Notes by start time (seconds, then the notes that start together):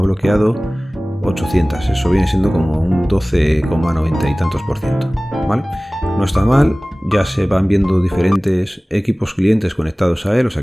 0.04 G2
0.22 C3 F3 A#3 D#4, muted upright bass stroke
0.35 A#2
0.54 E3 G3 A#3 C#4
0.63 C3
0.93 G2 E3 G3 A#3 C#4
1.23 F2 C3 F3 A#3 D#4
1.42 G#5, muted upright bass stroke
1.53 C#2
1.75 F#5
1.82 C2
1.88 F5
2.05 A#5
2.12 A#1
2.18 G#5
2.43 G#1 C3 F3 A#3 D#4
2.74 F#1
2.91 C3 F3 A#3 F4, muted upright bass stroke
3.04 A#1
3.33 C2
3.62 C#2 C3 F3 A#3 D#4
3.83 C6
3.93 D#2
4.11 C3 F3 A#3 D#4 A#5
4.23 F2 G#5
4.44 C6
4.53 G#2 A#5
4.82 C3 D3 G3 C4 E4
5.13 A#2 A5
5.31 D3 G3 C4 E4 G5
5.42 G2
5.64 G5
5.72 E2
5.92 A5
6.02 F2 E3 A3 D4 G4
6.32 C2 D6
6.42 A1
6.50 F1 E3 A3 D4 E4 C6
6.61 D2
6.81 C6, muted upright bass stroke
6.91 C#2
7.12 D6
7.22 C2
7.50 D#2
7.81 F2 C6
8.11 G2 G3 C4 F4 A4
8.32 D6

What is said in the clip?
bloqueado 800. Eso viene siendo como un 12,90 y tantos por ciento, ¿vale? No está mal, ya se van viendo diferentes equipos clientes conectados a él, o sea